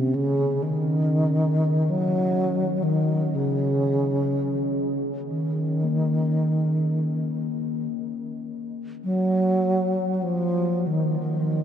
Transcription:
0.00 0.16 C3 medium
0.00 0.15 A#3 soft
0.00 6.26 C#4 soft
0.14 0.64 C#3 medium
0.63 1.91 D#3 medium
1.89 2.84 F#3 medium
2.83 3.37 D#3 medium
3.35 5.03 C#3 medium
5.29 7.85 D#3 medium
5.84 11.65 A#3 soft
9.04 10.14 F#3 medium
10.14 10.24 F#3 medium
10.22 10.88 F3 medium
10.87 11.19 D#3 medium
11.20 11.65 D#3 medium

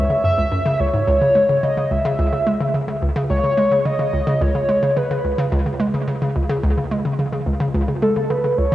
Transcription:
0.00 0.24 E5 loud
0.10 0.15 C#3 medium
0.24 0.31 F#2 medium
0.24 0.81 E5 loud
0.38 0.45 C#2 medium
0.52 0.59 F#2 medium
0.66 0.77 C#3 loud
0.80 0.87 C#2 medium
0.80 1.07 C#5 loud
0.94 1.01 G#2 medium
1.08 1.19 C#2 loud
1.08 1.65 C#5 loud
1.21 1.26 C#3 medium
1.35 1.46 G#3 medium
1.49 1.60 C#3 medium
1.63 1.68 C#3 medium
1.63 1.93 D#5 loud
1.77 1.85 C#3 medium
1.91 1.98 C#2 medium
1.91 3.02 E5 loud
2.05 2.12 C#3 loud
2.19 2.30 C#2 loud
2.33 2.37 C#3 medium
2.47 2.58 G#3 medium
2.60 2.71 C#3 medium
2.74 2.79 C#3 medium
2.88 2.96 C#3 medium
3.02 3.09 C#2 medium
3.16 3.23 C#3 loud
3.30 3.41 C#2 loud
3.30 3.87 C#5 loud
3.44 3.48 C#3 medium
3.57 3.69 G#3 medium
3.72 3.83 C#3 medium
3.85 3.90 C#3 medium
3.85 4.43 D#5 loud
3.99 4.07 C#3 medium
4.13 4.21 C#2 medium
4.27 4.34 C#3 loud
4.41 4.52 C#2 loud
4.41 4.98 C#5 loud
4.55 4.59 C#3 medium
4.69 4.80 G#3 medium
4.83 4.94 C#3 medium
4.97 5.01 C#3 medium
4.97 5.38 B4 medium
5.11 5.18 C#3 medium
5.24 5.32 C#2 medium
5.38 5.46 C#3 loud
5.52 5.63 C#2 loud
5.66 5.70 C#3 medium
5.80 5.91 G#3 medium
5.94 6.05 C#3 medium
6.08 6.12 C#3 medium
6.22 6.29 C#3 medium
6.36 6.43 C#2 medium
6.49 6.57 C#3 loud
6.63 6.74 C#2 loud
6.77 6.82 C#3 medium
6.91 7.02 G#3 medium
7.05 7.16 C#3 medium
7.19 7.23 C#3 medium
7.32 7.40 C#3 medium
7.46 7.54 C#2 medium
7.60 7.68 C#3 loud
7.74 7.85 C#2 loud
7.88 7.93 C#3 medium
8.02 8.13 G#3 medium
8.02 8.31 A4 medium
8.16 8.27 C#3 medium
8.30 8.34 C#3 medium
8.30 8.59 B4 medium
8.44 8.51 C#3 medium
8.58 8.65 C#2 medium
8.58 8.75 C#5 loud

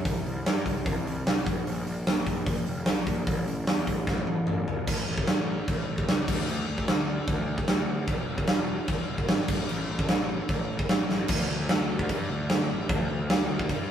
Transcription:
0.05 0.23 C2 medium
0.05 kick loud
0.05 open hi-hat medium
0.25 0.42 C2 medium
0.25 open hi-hat medium
0.46 0.63 G2 medium
0.46 snare loud
0.46 open hi-hat medium
0.66 0.83 C2 medium
0.66 kick medium
0.66 open hi-hat medium
0.86 1.03 C2 medium
0.86 kick loud
0.86 open hi-hat medium
1.05 1.22 C2 medium
1.05 open hi-hat medium
1.26 1.43 C2 medium
1.26 snare loud
1.26 open hi-hat medium
1.46 1.63 A#1 medium
1.46 kick loud
1.46 open hi-hat medium
1.67 1.84 A#1 medium
1.67 open hi-hat medium
1.86 2.03 A#1 medium
1.86 open hi-hat medium
2.07 2.24 A#1 loud
2.07 snare loud
2.07 open hi-hat medium
2.26 2.44 A#1 medium
2.26 kick medium
2.26 open hi-hat medium
2.46 2.64 A#1 medium
2.46 kick loud
2.46 open hi-hat medium
2.66 2.84 F1 medium
2.66 open hi-hat medium
2.86 3.04 A#1 loud
2.86 snare loud
2.86 open hi-hat medium
3.07 3.24 A#1 medium
3.07 kick medium
3.07 open hi-hat medium
3.27 3.44 A1 medium
3.27 kick loud
3.27 open hi-hat medium
3.47 3.64 A1 medium
3.47 open hi-hat medium
3.67 3.85 E2 loud
3.67 snare loud
3.67 open hi-hat medium
3.87 4.05 A1 medium
3.87 kick medium
3.87 open hi-hat medium
4.07 4.24 A1 medium
4.07 kick loud
4.07 snare medium
4.27 4.45 A1 medium
4.27 high tom medium
4.47 4.65 A1 medium
4.47 mid tom medium
4.68 4.85 E1 medium
4.68 floor tom medium
4.87 5.03 A1 medium
4.87 kick loud
4.87 crash loud
4.87 crash medium
5.08 5.23 A1 medium
5.18 kick medium
5.27 5.58 A1 medium
5.27 snare loud
5.27 crash medium
5.68 5.83 A1 medium
5.68 kick loud
5.68 crash medium
5.88 6.03 A1 medium
5.98 kick medium
6.08 6.23 C#2 medium
6.08 snare loud
6.08 crash medium
6.28 6.43 D2 medium
6.28 kick loud
6.28 crash loud
6.48 6.63 D2 medium
6.48 crash medium
6.69 6.84 D2 medium
6.78 kick medium
6.88 7.19 D2 loud
6.88 snare loud
6.88 crash medium
7.27 7.58 D2 medium
7.27 kick loud
7.27 crash medium
7.58 kick medium
7.68 7.84 D2 loud
7.68 snare loud
7.68 crash medium
7.88 8.04 D2 loud
8.07 8.23 E1 loud
8.07 kick loud
8.07 crash medium
8.29 8.44 E1 loud
8.38 kick medium
8.47 8.79 E1 loud
8.47 snare loud
8.47 crash medium
8.88 9.04 E1 medium
8.88 kick loud
8.88 crash medium
9.10 9.25 E1 medium
9.18 kick medium
9.28 9.45 G#1 loud
9.28 snare loud
9.28 crash medium
9.48 9.64 A1 loud
9.48 kick loud
9.48 crash loud
9.69 9.85 A1 loud
9.69 crash medium
9.90 10.05 A1 medium
9.99 kick loud
10.08 10.40 A1 loud
10.08 snare loud
10.08 crash medium
10.49 10.79 A1 medium
10.49 kick loud
10.49 crash medium
10.79 kick medium
10.89 11.05 A1 loud
10.89 snare loud
10.89 crash medium
11.09 11.25 A1 loud
11.09 snare medium
11.28 11.48 D2 medium
11.28 kick loud
11.28 crash loud
11.28 crash medium
11.50 11.68 D2 medium
11.69 11.89 D2 loud
11.69 snare loud
11.69 crash medium
11.90 12.09 D2 medium
11.99 kick medium
12.09 12.29 G2 medium
12.09 kick medium
12.09 crash medium
12.30 12.49 D2 medium
12.49 12.69 D2 medium
12.49 snare loud
12.49 crash medium
12.71 12.89 A1 medium
12.89 13.08 D2 loud
12.89 kick loud
12.89 crash medium
13.10 13.29 D2 loud
13.30 13.49 D2 loud
13.30 snare loud
13.30 crash medium
13.50 13.69 D2 medium
13.59 kick medium
13.69 13.89 G2 loud
13.69 kick loud
13.69 crash medium

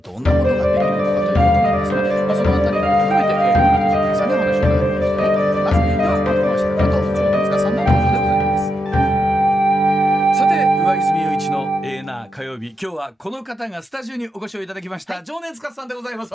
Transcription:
0.22 4.63 G2 medium
0.22 4.63 D3 medium
0.22 0.62 D5 medium
0.22 0.43 D5 medium
0.22 frame drum medium
0.43 1.91 C5 medium
0.43 0.61 C5 medium
0.43 frame drum soft
0.63 0.88 D5 medium
0.63 0.78 D5 medium
0.77 0.84 F5 medium
0.77 frame drum medium
0.82 1.05 D#5 medium
0.82 1.01 D#5 medium
0.99 1.17 D5 medium
0.99 1.18 D5 medium
1.17 1.70 D5 medium
1.17 1.36 D5 medium
1.17 frame drum soft
1.35 2.82 F5 medium
1.35 1.67 F5 medium
1.35 frame drum medium
1.54 frame drum soft
1.64 1.79 D#5 medium
1.64 1.74 D#5 medium
1.73 2.10 D5 medium
1.73 1.90 D5 medium
1.90 2.12 C5 medium
1.90 3.90 C5 medium
1.90 frame drum medium
2.10 2.38 D5 medium
2.10 2.28 D5 medium
2.26 2.33 D#5 medium
2.26 frame drum soft
2.37 2.44 D5 medium
2.37 2.46 D5 medium
2.45 2.77 D5 medium
2.45 2.79 D5 medium
2.45 frame drum medium
2.63 frame drum soft
2.73 3.19 D#5 medium
2.73 2.82 D#5 medium
2.83 3.36 F5 medium
2.83 3.12 F5 medium
3.00 frame drum medium
3.10 3.54 G5 medium
3.10 3.19 G5 medium
3.19 3.92 D#5 medium
3.19 3.37 D#5 medium
3.36 3.73 F5 medium
3.36 3.60 F5 medium
3.36 frame drum soft
3.55 5.10 G5 medium
3.55 frame drum medium
3.59 3.78 G5 medium
3.73 5.40 F5 medium
3.73 3.96 F5 medium
3.73 frame drum soft
3.92 4.25 D#5 medium
3.92 4.21 D#5 medium
3.92 frame drum soft
4.10 frame drum soft
4.19 4.41 D5 medium
4.19 4.28 D5 medium
4.28 4.48 C5 medium
4.28 4.65 C5 medium
4.42 4.65 D5 soft
4.42 frame drum soft
4.48 6.26 C5 medium
4.63 8.91 G2 medium
4.63 8.91 D3 medium
4.63 4.83 D5 medium
4.63 5.01 D5 medium
4.63 frame drum medium
4.82 4.99 C5 medium
4.82 frame drum soft
5.00 5.17 D5 medium
5.00 5.24 D5 medium
5.18 5.42 D#5 medium
5.18 5.35 D#5 medium
5.18 frame drum medium
5.36 5.54 D5 medium
5.54 6.05 D5 medium
5.54 5.72 D5 medium
5.54 frame drum soft
5.71 7.39 F5 medium
5.71 6.01 F5 medium
5.71 frame drum medium
5.90 frame drum soft
5.99 6.07 D#5 medium
5.99 6.14 D#5 medium
6.08 6.43 D5 medium
6.08 6.25 D5 medium
6.25 6.43 C5 medium
6.25 8.24 C5 medium
6.25 frame drum medium
6.43 6.79 D5 medium
6.43 6.69 D5 medium
6.63 frame drum soft
6.76 7.14 D5 medium
6.76 6.84 D#5 medium
6.76 frame drum medium
6.83 6.99 D5 medium
6.98 frame drum soft
7.14 7.40 D5 medium
7.14 7.36 D5 medium
7.33 7.57 D#5 medium
7.33 7.54 D#5 medium
7.33 frame drum medium
7.51 9.36 D5 medium
7.51 7.80 D5 medium
7.70 frame drum soft
7.77 9.43 F5 medium
7.77 7.88 F5 medium
7.86 8.92 G5 medium
7.86 8.57 G5 medium
7.86 frame drum medium
8.06 frame drum soft
8.40 frame drum medium
8.76 frame drum soft
8.86 10.30 A5 medium
8.91 11.79 G2 medium
8.91 11.79 D3 medium
8.91 12.46 G5 medium
8.91 11.77 G5 medium
8.91 frame drum medium

